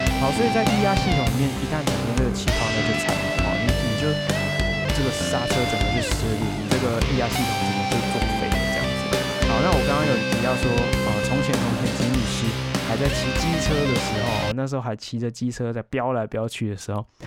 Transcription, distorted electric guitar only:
Already playing: C3 G3 C4
2.47 G2 D3 G3
4.90 G2 D3 G3
7.01 C3 G3 C4
9.41 C3 G3 C4
12.15 C3 G3 C4
12.74 C3 G3 C4
13.05 C3 G3 C4
13.37 C3 G3 C4
13.97 C3 G3 C4
14.28 C3 G3 C4

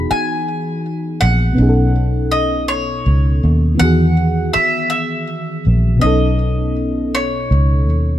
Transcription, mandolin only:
Already playing: B5
0.11 G#5
1.21 F#5
2.31 D#5
2.68 C#5
3.80 F#5
4.53 E5
4.90 E5
6.01 D#5
7.15 C#5

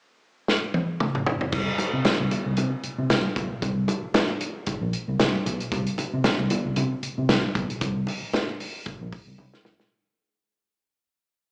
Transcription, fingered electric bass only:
1.53 C2
1.79 muted fingered electric bass stroke
1.93 C3
2.06 muted fingered electric bass stroke
2.20 C2
2.46 C2
2.58 C3
2.84 muted fingered electric bass stroke
2.98 C3
3.10 C2
3.36 B1
3.62 C2
4.02 muted fingered electric bass stroke
4.67 muted fingered electric bass stroke
4.81 A#1
5.08 C2
5.20 C2
5.46 B1
5.72 C2
5.99 muted fingered electric bass stroke
6.14 C3
6.25 muted fingered electric bass stroke
6.40 C2
6.65 C2
6.77 C3
7.03 muted fingered electric bass stroke
7.18 C3
7.29 C2
7.56 B1
7.81 C2
8.22 muted fingered electric bass stroke
8.87 muted fingered electric bass stroke
9.01 A#1
9.27 C2
9.38 C2
9.65 B1

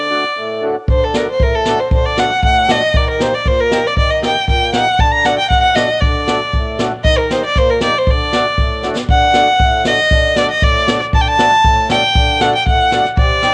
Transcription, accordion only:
Already playing: D3
0.10 A3 D4 F#4
0.37 A2
0.63 A3 D4 F#4
0.89 D3
1.14 A3 D4 F#4
1.40 A2
1.67 A3 D4 F#4
1.91 D3
2.18 A3 D4 F#4
2.43 A2
2.68 A3 D4 F#4
2.94 D#3
3.20 A#3 D#4 G4
3.45 A#2
3.71 A#3 D#4 G4
3.97 D#3
4.22 A#3 D#4 G4
4.48 A#2
4.74 A#3 D#4 G4
5.00 D3
5.26 A3 D4 F#4
5.51 A2
5.76 A3 D4 F#4
6.02 D3
6.28 A3 D4 F#4
6.54 A2
6.79 A3 D4 F#4
7.05 D#3
7.31 A#3 D#4 G4
7.56 A#2
7.82 A#3 D#4 G4
8.08 D3
8.33 A3 D4 F#4
8.59 A2
8.84 A3 D4 F#4
9.10 D3
9.35 A3 D4 F#4
9.61 A2
9.86 A3 D4 F#4
10.12 D3
10.37 A3 D4 F#4
10.62 A2
10.88 A3 D4 F#4
11.13 D3
11.38 A3 D4 F#4
11.64 A2
11.90 A3 D4 F#4
12.16 D3
12.41 A3 D4 F#4
12.67 A2
12.92 A3 D4 F#4
13.18 C3
13.44 C4 D#4 G4

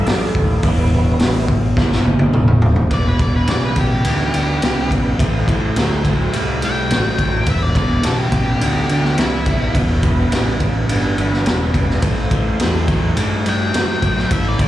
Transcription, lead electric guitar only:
2.93 D5
3.08 B4
3.22 D5
3.36 B4
3.49 D5
3.65 B4
3.79 G4
6.65 G5
7.50 E5
7.63 D5
7.77 D5
8.06 A4
8.19 G4
9.19 E4
13.49 G5
14.33 E5
14.48 D5
14.62 D5

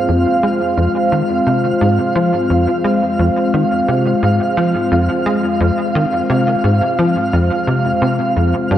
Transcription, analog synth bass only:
0.09 F2
0.43 G#3
0.77 F2
1.12 D#3
1.47 C3
1.81 G#2
2.16 F3
2.50 F2
2.84 G#3
3.19 F2
3.54 D#3
3.88 C3
4.23 G#2
4.57 F3
4.92 F2
5.26 G#3
5.61 F2
5.95 D#3
6.30 C3
6.64 G#2
6.99 F3
7.33 F2
7.67 C3
8.02 C3
8.36 F2
8.71 G2

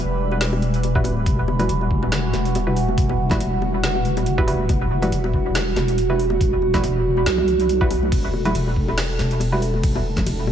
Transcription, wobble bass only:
Already playing: E1
0.87 D#1
1.13 D1
1.26 E1
1.69 E1
2.33 E1
2.98 E1
3.41 E1
4.69 E1
5.12 E1
5.76 E1
6.41 E1
6.84 E1
7.26 B1
8.12 E1
8.55 E1
9.19 E1
9.84 E1
10.26 E1

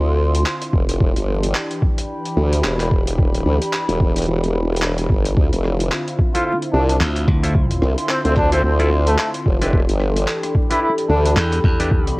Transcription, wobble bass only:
Already playing: D2
0.73 F1
1.00 E1
1.16 G1
2.37 D2
2.64 E1
2.91 E1
3.28 D#1
3.46 D2
3.89 E1
4.27 E1
5.10 G1
5.37 D2
5.52 F1
6.73 C2
7.82 C2
8.25 D2
8.63 D2
9.46 F1
9.73 E1
9.88 G1
11.09 D2

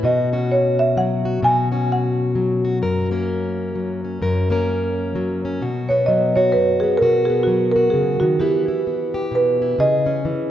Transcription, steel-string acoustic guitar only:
0.03 B2 F#4
0.33 C#4 F#4
0.97 F#3
1.25 F#4
1.43 B2 F#4
1.72 C#4 F#4
2.35 F#3
2.65 F#4
2.82 F#2 A#4
3.11 A#3 C#4 A#4
3.75 F#3
4.04 C#4
4.22 F#2 A#4
4.50 A#3 C#4 A#4
5.15 F#3
5.45 C#4
5.62 B2 F#4
5.90 B3
6.08 F#3
6.37 F#4
6.55 F#2
6.84 B3
7.01 B2 F#4
7.30 B3
7.47 F#3
7.76 F#4
7.93 C#3
8.21 D#3
8.40 E3 B3 E4
8.68 E4
8.87 B3
9.14 G4
9.31 B2
9.62 E4
9.79 C#3 G#4
10.06 C#4
10.25 E3

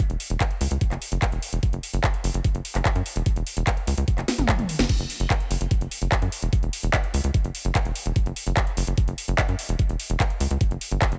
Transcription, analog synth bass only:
0.10 E1
0.30 E1
0.61 C#2
0.71 C#2
0.91 F#1
1.12 F#1
1.32 E1
1.53 E1
1.73 F#1
1.93 F#1
2.24 F#1
2.34 F#1
2.55 F#1
2.75 F#1
2.95 F#2
3.16 E1
3.36 E1
3.57 E1
3.87 C#2
3.98 C#2
4.18 F#1
4.38 G1
4.59 F#1
4.79 F#1
5.00 F#1
5.20 F#1
5.51 F#1
5.61 F#1
5.81 F#1
6.02 F#1
6.22 F#2
6.42 E1
6.63 E1
6.83 E1
7.14 C#2
7.24 C#2
7.45 F#1
7.65 F#1
7.85 E1
8.06 E1
8.26 F#1
8.47 F#1
8.77 F#1
8.87 F#1
9.08 F#1
9.28 F#1
9.49 F#2
9.69 E1
9.89 E1
10.10 E1
10.40 C#2
10.51 C#2
10.71 F#1
10.91 G1
11.12 F#1

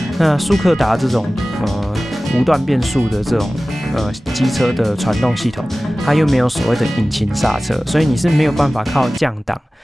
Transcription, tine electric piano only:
0.37 D3 F#3 A3 C#4
0.95 E3 G#3 B3 C#4
1.53 E3 G#3 B3 C#4
2.11 E3 G#3 B3 C#4
2.25 A5
2.69 E3 G#3 B3 C#4
3.25 D3 F#3 A3 C#4
3.83 D3 F#3 A3 B3
4.43 D3 F#3 A3 C#4
4.99 D3 F#3 A3 D4
5.56 E3 G#3 B3 C#4
6.15 E3 G#3 B3 E4
6.72 E3 G#3 B3 C#4
7.30 E3 G#3 B3 C#4
7.87 D3 F#3 A3 C#4
8.44 D3 F#3 A3 D4
9.01 D3 F#3 A3 E4

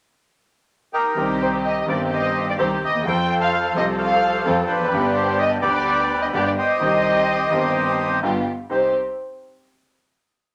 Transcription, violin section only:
1.41 C5
1.65 D#5
1.90 D5
2.14 D#5
2.50 D5
2.60 C5
2.84 D#5
3.07 G5
3.42 F5
3.76 D#5
4.01 F5
4.71 B4
5.17 C5
5.41 D#5
5.64 D5
6.22 D#5
6.36 D5
6.46 D5
6.59 D#5
8.73 C5

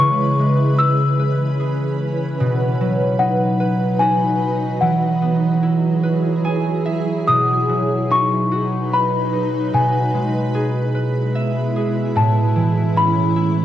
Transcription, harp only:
Already playing: B3 E4 G#4 B4
0.00 C#3
0.39 G#3
0.80 E4
1.19 B4
1.60 G#4
2.40 B2
2.81 F#3
3.19 D#4
3.60 B4
4.01 F#4
4.81 E3
5.22 B3
5.63 E4
6.03 B4
6.44 G#4 G#5
6.85 E5
7.28 B2
7.69 F#3
8.10 D#4
8.52 F#4
8.93 B4
9.33 D#4
9.73 B2
10.14 G#3
10.55 G#4
10.95 B4
11.35 E5
11.76 G#4
12.16 A2
12.56 E3
12.96 C#4
13.36 E4

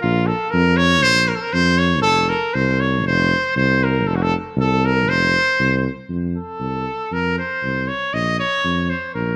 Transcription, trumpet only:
0.01 F4
0.26 A4
0.50 A#4
0.76 C#5
1.03 C5
1.28 A#4
1.35 A4
1.41 A#4
1.53 C5
1.78 C#5
2.02 A4
2.29 A#4
2.54 C5
2.80 C#5
3.06 C5
3.56 C5
3.84 A#4
4.07 A4
4.15 F#4
4.22 A4
4.60 A4
4.85 A#4
5.09 C5
6.36 A4
7.13 A#4
7.39 C5
7.88 C#5
8.13 D#5
8.40 C#5
8.89 C5
9.15 A#4

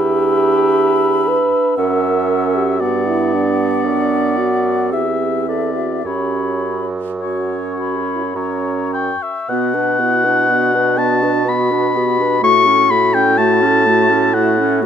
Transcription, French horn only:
Already playing: G4
1.28 B4
1.78 A#4
2.55 G4
2.80 F#4
3.06 E4
3.34 D4
4.38 F#4
4.92 G4
5.48 A4
5.75 F#4
6.04 G4
7.21 F#4
7.95 G4
8.04 F#4
8.16 E4
8.24 F#4
9.49 F#4
9.99 E4
10.48 D4
11.47 F#4
11.96 G4
12.44 F#4
14.37 E4

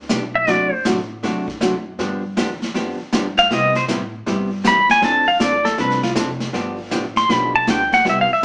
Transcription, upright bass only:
0.09 B1
0.47 F#1
0.85 A1
1.23 D2
1.61 F#2
1.99 G2
2.37 E2
2.74 F2
3.00 muted upright bass stroke
3.12 G2
3.50 C3
3.88 A2
4.26 G2
4.64 E2
5.02 F2
5.40 D2
5.78 C2
6.15 F1
6.53 G1
6.91 A1
7.29 B1
7.67 D2
8.05 C2

